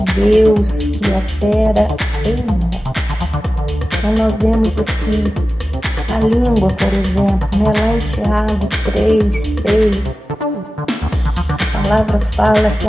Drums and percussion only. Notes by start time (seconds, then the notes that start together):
0.08 kick, clap, closed hi-hat
0.21 closed hi-hat
0.32 open hi-hat
0.45 closed hi-hat
0.56 kick, closed hi-hat
0.69 closed hi-hat
0.80 open hi-hat
0.93 closed hi-hat
1.04 kick, clap, closed hi-hat
1.17 closed hi-hat
1.28 open hi-hat
1.41 closed hi-hat
1.52 kick, closed hi-hat
1.65 closed hi-hat
1.76 open hi-hat
1.89 closed hi-hat
2.00 kick, clap, closed hi-hat
2.13 clap, closed hi-hat
2.24 open hi-hat
2.37 closed hi-hat
2.48 kick, closed hi-hat
2.61 closed hi-hat
2.72 open hi-hat
2.85 closed hi-hat
2.96 kick, clap, closed hi-hat
3.09 clap, closed hi-hat
3.20 open hi-hat
3.33 closed hi-hat
3.44 kick, cross-stick, closed hi-hat
3.57 closed hi-hat
3.68 open hi-hat
3.81 cross-stick, closed hi-hat
3.92 kick, clap, closed hi-hat
4.05 closed hi-hat
4.16 cross-stick, open hi-hat
4.29 closed hi-hat
4.40 kick, closed hi-hat
4.53 cross-stick, closed hi-hat
4.64 open hi-hat
4.77 closed hi-hat
4.88 kick, cross-stick, clap, closed hi-hat
5.01 closed hi-hat
5.12 open hi-hat
5.25 cross-stick, closed hi-hat
5.36 kick, closed hi-hat
5.49 closed hi-hat
5.60 cross-stick, open hi-hat
5.73 closed hi-hat
5.84 kick, clap, closed hi-hat
5.97 cross-stick, clap, closed hi-hat
6.08 open hi-hat
6.21 closed hi-hat
6.32 kick, cross-stick, closed hi-hat
6.45 closed hi-hat
6.56 open hi-hat
6.69 cross-stick, closed hi-hat
6.80 kick, clap, closed hi-hat
6.93 clap, closed hi-hat
7.04 cross-stick, open hi-hat
7.17 closed hi-hat
7.28 kick, closed hi-hat
7.41 cross-stick, closed hi-hat
7.52 open hi-hat
7.65 closed hi-hat
7.76 kick, cross-stick, clap, closed hi-hat
7.89 closed hi-hat
8.00 open hi-hat
8.13 cross-stick, closed hi-hat
8.24 kick, closed hi-hat
8.37 closed hi-hat
8.48 cross-stick, open hi-hat
8.61 closed hi-hat
8.72 kick, clap, closed hi-hat
8.85 cross-stick, closed hi-hat
8.96 open hi-hat
9.09 closed hi-hat
9.20 kick, cross-stick, closed hi-hat
9.33 closed hi-hat
9.44 open hi-hat
9.57 cross-stick, closed hi-hat
9.68 kick, clap, closed hi-hat
9.81 clap, closed hi-hat
9.92 cross-stick, open hi-hat
10.05 closed hi-hat
10.88 snare
11.12 kick, cross-stick, closed hi-hat, crash
11.25 closed hi-hat
11.36 open hi-hat
11.49 cross-stick, closed hi-hat
11.60 kick, clap, closed hi-hat
11.73 closed hi-hat
11.84 cross-stick, open hi-hat
11.97 closed hi-hat
12.08 kick, closed hi-hat
12.21 cross-stick, closed hi-hat
12.32 open hi-hat
12.45 closed hi-hat
12.56 kick, cross-stick, clap, closed hi-hat
12.69 closed hi-hat
12.80 open hi-hat